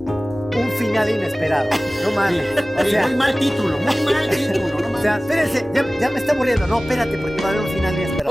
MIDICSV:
0, 0, Header, 1, 6, 480
1, 0, Start_track
1, 0, Tempo, 810811
1, 54, Time_signature, 4, 2, 24, 8
1, 4852, End_track
2, 0, Start_track
2, 0, Title_t, "Lead electric guitar"
2, 0, Program_c, 0, 29
2, 311, Note_on_c, 0, 72, 80
2, 550, Note_off_c, 0, 72, 0
2, 561, Note_on_c, 0, 73, 87
2, 794, Note_off_c, 0, 73, 0
2, 798, Note_on_c, 0, 75, 80
2, 1010, Note_off_c, 0, 75, 0
2, 1027, Note_on_c, 0, 72, 76
2, 1993, Note_off_c, 0, 72, 0
2, 1995, Note_on_c, 0, 73, 78
2, 3401, Note_off_c, 0, 73, 0
2, 3408, Note_on_c, 0, 72, 69
2, 3885, Note_on_c, 0, 70, 78
2, 3906, Note_off_c, 0, 72, 0
2, 4369, Note_on_c, 0, 73, 81
2, 4384, Note_off_c, 0, 70, 0
2, 4851, Note_off_c, 0, 73, 0
2, 4852, End_track
3, 0, Start_track
3, 0, Title_t, "Tine electric piano"
3, 0, Program_c, 1, 4
3, 0, Control_c, 1, 64, 127
3, 0, Note_on_c, 1, 60, 76
3, 0, Note_on_c, 1, 63, 68
3, 0, Note_on_c, 1, 65, 73
3, 0, Note_on_c, 1, 69, 81
3, 0, Note_on_c, 1, 72, 80
3, 39, Note_on_c, 1, 61, 93
3, 45, Note_off_c, 1, 63, 0
3, 45, Note_on_c, 1, 63, 92
3, 46, Note_on_c, 1, 44, 70
3, 47, Note_on_c, 1, 66, 84
3, 53, Note_on_c, 1, 68, 108
3, 63, Control_c, 1, 64, 0
3, 66, Note_off_c, 1, 65, 0
3, 67, Note_off_c, 1, 72, 0
3, 68, Note_off_c, 1, 69, 0
3, 69, Note_off_c, 1, 60, 0
3, 176, Control_c, 1, 64, 127
3, 503, Note_off_c, 1, 61, 0
3, 506, Note_off_c, 1, 63, 0
3, 507, Note_off_c, 1, 66, 0
3, 509, Note_off_c, 1, 68, 0
3, 530, Note_on_c, 1, 61, 56
3, 531, Note_on_c, 1, 63, 55
3, 536, Note_on_c, 1, 66, 49
3, 540, Note_on_c, 1, 68, 65
3, 746, Note_off_c, 1, 44, 0
3, 988, Note_off_c, 1, 61, 0
3, 989, Note_off_c, 1, 63, 0
3, 991, Note_off_c, 1, 66, 0
3, 993, Note_off_c, 1, 68, 0
3, 1007, Note_on_c, 1, 61, 60
3, 1012, Note_on_c, 1, 63, 51
3, 1015, Note_on_c, 1, 66, 53
3, 1021, Note_on_c, 1, 68, 54
3, 1056, Note_off_c, 1, 68, 0
3, 1058, Note_on_c, 1, 70, 69
3, 1467, Note_off_c, 1, 61, 0
3, 1469, Note_off_c, 1, 63, 0
3, 1471, Note_off_c, 1, 66, 0
3, 1485, Note_on_c, 1, 61, 63
3, 1485, Note_on_c, 1, 63, 56
3, 1491, Note_on_c, 1, 66, 56
3, 1492, Note_off_c, 1, 70, 0
3, 1493, Note_on_c, 1, 68, 72
3, 1945, Note_off_c, 1, 61, 0
3, 1945, Note_off_c, 1, 63, 0
3, 1949, Note_off_c, 1, 66, 0
3, 1950, Note_off_c, 1, 68, 0
3, 1970, Note_on_c, 1, 61, 88
3, 1973, Note_on_c, 1, 44, 61
3, 1973, Note_on_c, 1, 63, 79
3, 1976, Note_on_c, 1, 66, 78
3, 1980, Note_on_c, 1, 68, 101
3, 2428, Note_off_c, 1, 61, 0
3, 2429, Note_off_c, 1, 63, 0
3, 2431, Note_off_c, 1, 66, 0
3, 2433, Note_off_c, 1, 68, 0
3, 2447, Note_on_c, 1, 61, 55
3, 2449, Note_on_c, 1, 63, 52
3, 2457, Note_on_c, 1, 66, 54
3, 2460, Note_on_c, 1, 70, 61
3, 2670, Note_off_c, 1, 44, 0
3, 2907, Note_off_c, 1, 61, 0
3, 2907, Note_off_c, 1, 63, 0
3, 2912, Note_off_c, 1, 66, 0
3, 2913, Note_off_c, 1, 70, 0
3, 2923, Note_on_c, 1, 61, 71
3, 2926, Note_on_c, 1, 63, 67
3, 2930, Note_on_c, 1, 66, 66
3, 2934, Note_on_c, 1, 68, 75
3, 3384, Note_off_c, 1, 61, 0
3, 3386, Note_off_c, 1, 63, 0
3, 3388, Note_off_c, 1, 66, 0
3, 3390, Note_off_c, 1, 68, 0
3, 3404, Note_on_c, 1, 61, 72
3, 3412, Note_on_c, 1, 63, 69
3, 3415, Note_on_c, 1, 66, 59
3, 3417, Note_on_c, 1, 68, 79
3, 3865, Note_off_c, 1, 61, 0
3, 3869, Note_off_c, 1, 63, 0
3, 3871, Note_off_c, 1, 66, 0
3, 3872, Note_off_c, 1, 68, 0
3, 3884, Note_on_c, 1, 63, 60
3, 3885, Note_on_c, 1, 61, 65
3, 3890, Note_on_c, 1, 51, 60
3, 3890, Note_on_c, 1, 66, 59
3, 3897, Note_on_c, 1, 70, 70
3, 3902, Control_c, 1, 64, 0
3, 4008, Control_c, 1, 64, 127
3, 4345, Note_off_c, 1, 63, 0
3, 4346, Note_off_c, 1, 61, 0
3, 4348, Note_off_c, 1, 66, 0
3, 4352, Note_off_c, 1, 70, 0
3, 4368, Note_on_c, 1, 61, 60
3, 4373, Note_on_c, 1, 63, 51
3, 4374, Note_on_c, 1, 66, 54
3, 4379, Note_on_c, 1, 70, 64
3, 4588, Note_off_c, 1, 51, 0
3, 4827, Note_off_c, 1, 61, 0
3, 4829, Note_off_c, 1, 63, 0
3, 4830, Note_off_c, 1, 66, 0
3, 4833, Note_off_c, 1, 70, 0
3, 4852, End_track
4, 0, Start_track
4, 0, Title_t, "Ambient pad"
4, 0, Program_c, 2, 92
4, 3885, Note_on_c, 2, 66, 78
4, 3887, Note_on_c, 2, 61, 64
4, 3889, Note_on_c, 2, 51, 79
4, 3889, Note_on_c, 2, 58, 72
4, 4852, Note_off_c, 2, 51, 0
4, 4852, Note_off_c, 2, 58, 0
4, 4852, Note_off_c, 2, 61, 0
4, 4852, Note_off_c, 2, 66, 0
4, 4852, End_track
5, 0, Start_track
5, 0, Title_t, "Bassoon"
5, 0, Program_c, 3, 70
5, 56, Note_on_c, 3, 44, 82
5, 751, Note_off_c, 3, 44, 0
5, 774, Note_on_c, 3, 44, 92
5, 1711, Note_off_c, 3, 44, 0
5, 1732, Note_on_c, 3, 39, 75
5, 1956, Note_off_c, 3, 39, 0
5, 1971, Note_on_c, 3, 44, 96
5, 3013, Note_off_c, 3, 44, 0
5, 3173, Note_on_c, 3, 46, 85
5, 3630, Note_off_c, 3, 46, 0
5, 3891, Note_on_c, 3, 39, 81
5, 4229, Note_off_c, 3, 39, 0
5, 4248, Note_on_c, 3, 39, 82
5, 4587, Note_off_c, 3, 39, 0
5, 4607, Note_on_c, 3, 46, 77
5, 4852, Note_off_c, 3, 46, 0
5, 4852, End_track
6, 0, Start_track
6, 0, Title_t, "Drums"
6, 3890, Note_on_c, 9, 43, 96
6, 3890, Note_on_c, 9, 49, 78
6, 3891, Note_on_c, 9, 36, 93
6, 3949, Note_off_c, 9, 43, 0
6, 3949, Note_off_c, 9, 49, 0
6, 3950, Note_off_c, 9, 36, 0
6, 4374, Note_on_c, 9, 37, 97
6, 4433, Note_off_c, 9, 37, 0
6, 4609, Note_on_c, 9, 43, 48
6, 4668, Note_off_c, 9, 43, 0
6, 4852, End_track
0, 0, End_of_file